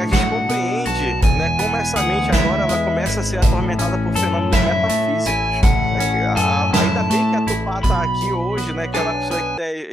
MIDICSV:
0, 0, Header, 1, 6, 480
1, 0, Start_track
1, 0, Key_signature, 3, "major"
1, 0, Tempo, 734394
1, 803, Time_signature, 6, 3, 24, 8
1, 6260, End_track
2, 0, Start_track
2, 0, Title_t, "Electric slide guitar"
2, 0, Program_c, 0, 29
2, 88, Note_on_c, 0, 78, 80
2, 539, Note_off_c, 0, 78, 0
2, 571, Note_on_c, 0, 81, 83
2, 807, Note_off_c, 0, 81, 0
2, 810, Note_on_c, 0, 80, 92
2, 1259, Note_off_c, 0, 80, 0
2, 1290, Note_on_c, 0, 78, 79
2, 1526, Note_off_c, 0, 78, 0
2, 1529, Note_on_c, 0, 76, 64
2, 2039, Note_off_c, 0, 76, 0
2, 2964, Note_on_c, 0, 76, 80
2, 3445, Note_on_c, 0, 80, 84
2, 3456, Note_off_c, 0, 76, 0
2, 3682, Note_off_c, 0, 80, 0
2, 3684, Note_on_c, 0, 78, 99
2, 4155, Note_off_c, 0, 78, 0
2, 4157, Note_on_c, 0, 80, 94
2, 4399, Note_off_c, 0, 80, 0
2, 4402, Note_on_c, 0, 81, 92
2, 4916, Note_off_c, 0, 81, 0
2, 5119, Note_on_c, 0, 83, 80
2, 5816, Note_off_c, 0, 83, 0
2, 5842, Note_on_c, 0, 80, 71
2, 6078, Note_off_c, 0, 80, 0
2, 6086, Note_on_c, 0, 80, 70
2, 6260, Note_off_c, 0, 80, 0
2, 6260, End_track
3, 0, Start_track
3, 0, Title_t, "Analog synth pad"
3, 0, Program_c, 1, 89
3, 0, Note_on_c, 1, 59, 72
3, 0, Note_on_c, 1, 62, 77
3, 789, Note_off_c, 1, 62, 0
3, 807, Note_on_c, 1, 56, 73
3, 808, Note_on_c, 1, 64, 83
3, 2215, Note_off_c, 1, 59, 0
3, 2229, Note_off_c, 1, 56, 0
3, 2236, Note_on_c, 1, 57, 73
3, 2238, Note_on_c, 1, 61, 68
3, 5093, Note_off_c, 1, 57, 0
3, 5094, Note_off_c, 1, 61, 0
3, 5098, Note_off_c, 1, 64, 0
3, 5117, Note_on_c, 1, 59, 66
3, 5117, Note_on_c, 1, 71, 65
3, 5117, Note_on_c, 1, 74, 58
3, 5118, Note_on_c, 1, 73, 58
3, 5118, Note_on_c, 1, 78, 71
3, 6260, Note_off_c, 1, 59, 0
3, 6260, Note_off_c, 1, 71, 0
3, 6260, Note_off_c, 1, 73, 0
3, 6260, Note_off_c, 1, 74, 0
3, 6260, Note_off_c, 1, 78, 0
3, 6260, End_track
4, 0, Start_track
4, 0, Title_t, "Clean electric guitar"
4, 0, Program_c, 2, 27
4, 0, Note_on_c, 2, 47, 58
4, 0, Note_on_c, 2, 62, 59
4, 0, Note_on_c, 2, 73, 60
4, 79, Note_on_c, 2, 66, 59
4, 321, Note_on_c, 2, 59, 58
4, 551, Note_off_c, 2, 66, 0
4, 559, Note_on_c, 2, 66, 55
4, 561, Note_off_c, 2, 47, 0
4, 799, Note_off_c, 2, 73, 0
4, 800, Note_off_c, 2, 62, 0
4, 801, Note_off_c, 2, 59, 0
4, 801, Note_off_c, 2, 66, 0
4, 802, Note_on_c, 2, 40, 65
4, 1039, Note_on_c, 2, 59, 60
4, 1280, Note_on_c, 2, 68, 64
4, 1520, Note_on_c, 2, 64, 66
4, 1758, Note_on_c, 2, 56, 57
4, 1995, Note_off_c, 2, 64, 0
4, 1998, Note_on_c, 2, 64, 57
4, 2001, Note_off_c, 2, 40, 0
4, 2234, Note_on_c, 2, 45, 66
4, 2239, Note_off_c, 2, 56, 0
4, 2239, Note_off_c, 2, 59, 0
4, 2240, Note_off_c, 2, 68, 0
4, 2475, Note_on_c, 2, 61, 66
4, 2715, Note_on_c, 2, 69, 73
4, 2957, Note_off_c, 2, 64, 0
4, 2960, Note_on_c, 2, 64, 66
4, 3198, Note_on_c, 2, 57, 68
4, 3434, Note_off_c, 2, 64, 0
4, 3437, Note_off_c, 2, 45, 0
4, 3442, Note_on_c, 2, 64, 63
4, 3682, Note_on_c, 2, 45, 72
4, 3916, Note_off_c, 2, 61, 0
4, 3918, Note_off_c, 2, 69, 0
4, 3919, Note_on_c, 2, 61, 71
4, 4160, Note_on_c, 2, 69, 70
4, 4394, Note_off_c, 2, 64, 0
4, 4400, Note_off_c, 2, 57, 0
4, 4401, Note_on_c, 2, 64, 66
4, 4643, Note_on_c, 2, 57, 65
4, 4876, Note_off_c, 2, 64, 0
4, 4882, Note_off_c, 2, 45, 0
4, 4884, Note_on_c, 2, 64, 60
4, 5121, Note_off_c, 2, 61, 0
4, 5121, Note_off_c, 2, 69, 0
4, 5123, Note_off_c, 2, 57, 0
4, 5123, Note_off_c, 2, 64, 0
4, 5123, Note_on_c, 2, 47, 49
4, 5604, Note_on_c, 2, 59, 46
4, 5843, Note_on_c, 2, 62, 49
4, 6076, Note_off_c, 2, 59, 0
4, 6084, Note_on_c, 2, 59, 48
4, 6260, Note_off_c, 2, 47, 0
4, 6260, Note_off_c, 2, 59, 0
4, 6260, Note_off_c, 2, 62, 0
4, 6260, End_track
5, 0, Start_track
5, 0, Title_t, "Picked electric bass"
5, 0, Program_c, 3, 34
5, 81, Note_on_c, 3, 45, 71
5, 304, Note_off_c, 3, 45, 0
5, 321, Note_on_c, 3, 47, 77
5, 544, Note_off_c, 3, 47, 0
5, 561, Note_on_c, 3, 35, 72
5, 783, Note_off_c, 3, 35, 0
5, 801, Note_on_c, 3, 28, 80
5, 1023, Note_off_c, 3, 28, 0
5, 1042, Note_on_c, 3, 28, 75
5, 1263, Note_off_c, 3, 28, 0
5, 1279, Note_on_c, 3, 38, 75
5, 1502, Note_off_c, 3, 38, 0
5, 1521, Note_on_c, 3, 38, 80
5, 1743, Note_off_c, 3, 38, 0
5, 1760, Note_on_c, 3, 40, 78
5, 1982, Note_off_c, 3, 40, 0
5, 2000, Note_on_c, 3, 32, 78
5, 2222, Note_off_c, 3, 32, 0
5, 2239, Note_on_c, 3, 33, 83
5, 2461, Note_off_c, 3, 33, 0
5, 2478, Note_on_c, 3, 33, 80
5, 2701, Note_off_c, 3, 33, 0
5, 2717, Note_on_c, 3, 42, 81
5, 2940, Note_off_c, 3, 42, 0
5, 2959, Note_on_c, 3, 42, 78
5, 3181, Note_off_c, 3, 42, 0
5, 3197, Note_on_c, 3, 45, 79
5, 3420, Note_off_c, 3, 45, 0
5, 3439, Note_on_c, 3, 33, 81
5, 3661, Note_off_c, 3, 33, 0
5, 3678, Note_on_c, 3, 33, 91
5, 3901, Note_off_c, 3, 33, 0
5, 3922, Note_on_c, 3, 33, 81
5, 4143, Note_off_c, 3, 33, 0
5, 4163, Note_on_c, 3, 42, 83
5, 4384, Note_off_c, 3, 42, 0
5, 4399, Note_on_c, 3, 42, 85
5, 4622, Note_off_c, 3, 42, 0
5, 4640, Note_on_c, 3, 45, 79
5, 4863, Note_off_c, 3, 45, 0
5, 4881, Note_on_c, 3, 33, 82
5, 5103, Note_off_c, 3, 33, 0
5, 5124, Note_on_c, 3, 35, 61
5, 6260, Note_off_c, 3, 35, 0
5, 6260, End_track
6, 0, Start_track
6, 0, Title_t, "Drums"
6, 82, Note_on_c, 9, 36, 68
6, 82, Note_on_c, 9, 38, 90
6, 82, Note_on_c, 9, 42, 70
6, 147, Note_off_c, 9, 36, 0
6, 147, Note_off_c, 9, 38, 0
6, 147, Note_off_c, 9, 42, 0
6, 323, Note_on_c, 9, 42, 57
6, 389, Note_off_c, 9, 42, 0
6, 560, Note_on_c, 9, 42, 56
6, 625, Note_off_c, 9, 42, 0
6, 799, Note_on_c, 9, 42, 69
6, 801, Note_on_c, 9, 36, 94
6, 865, Note_off_c, 9, 42, 0
6, 867, Note_off_c, 9, 36, 0
6, 1038, Note_on_c, 9, 42, 59
6, 1104, Note_off_c, 9, 42, 0
6, 1280, Note_on_c, 9, 42, 64
6, 1345, Note_off_c, 9, 42, 0
6, 1519, Note_on_c, 9, 38, 92
6, 1519, Note_on_c, 9, 42, 80
6, 1520, Note_on_c, 9, 36, 63
6, 1584, Note_off_c, 9, 38, 0
6, 1584, Note_off_c, 9, 42, 0
6, 1585, Note_off_c, 9, 36, 0
6, 1758, Note_on_c, 9, 42, 62
6, 1824, Note_off_c, 9, 42, 0
6, 1998, Note_on_c, 9, 42, 62
6, 2064, Note_off_c, 9, 42, 0
6, 2237, Note_on_c, 9, 42, 86
6, 2239, Note_on_c, 9, 36, 96
6, 2302, Note_off_c, 9, 42, 0
6, 2305, Note_off_c, 9, 36, 0
6, 2477, Note_on_c, 9, 42, 65
6, 2542, Note_off_c, 9, 42, 0
6, 2719, Note_on_c, 9, 42, 69
6, 2785, Note_off_c, 9, 42, 0
6, 2957, Note_on_c, 9, 38, 93
6, 2957, Note_on_c, 9, 42, 92
6, 2959, Note_on_c, 9, 36, 70
6, 3022, Note_off_c, 9, 38, 0
6, 3022, Note_off_c, 9, 42, 0
6, 3024, Note_off_c, 9, 36, 0
6, 3199, Note_on_c, 9, 42, 66
6, 3265, Note_off_c, 9, 42, 0
6, 3436, Note_on_c, 9, 42, 64
6, 3501, Note_off_c, 9, 42, 0
6, 3678, Note_on_c, 9, 42, 89
6, 3680, Note_on_c, 9, 36, 105
6, 3743, Note_off_c, 9, 42, 0
6, 3745, Note_off_c, 9, 36, 0
6, 3923, Note_on_c, 9, 42, 68
6, 3989, Note_off_c, 9, 42, 0
6, 4163, Note_on_c, 9, 42, 64
6, 4229, Note_off_c, 9, 42, 0
6, 4403, Note_on_c, 9, 38, 107
6, 4403, Note_on_c, 9, 42, 85
6, 4469, Note_off_c, 9, 38, 0
6, 4469, Note_off_c, 9, 42, 0
6, 4644, Note_on_c, 9, 42, 66
6, 4710, Note_off_c, 9, 42, 0
6, 4886, Note_on_c, 9, 42, 60
6, 4952, Note_off_c, 9, 42, 0
6, 5123, Note_on_c, 9, 36, 76
6, 5124, Note_on_c, 9, 42, 61
6, 5189, Note_off_c, 9, 36, 0
6, 5189, Note_off_c, 9, 42, 0
6, 5365, Note_on_c, 9, 42, 47
6, 5430, Note_off_c, 9, 42, 0
6, 5606, Note_on_c, 9, 42, 49
6, 5672, Note_off_c, 9, 42, 0
6, 5846, Note_on_c, 9, 37, 75
6, 5846, Note_on_c, 9, 42, 62
6, 5911, Note_off_c, 9, 37, 0
6, 5911, Note_off_c, 9, 42, 0
6, 6086, Note_on_c, 9, 42, 49
6, 6151, Note_off_c, 9, 42, 0
6, 6260, End_track
0, 0, End_of_file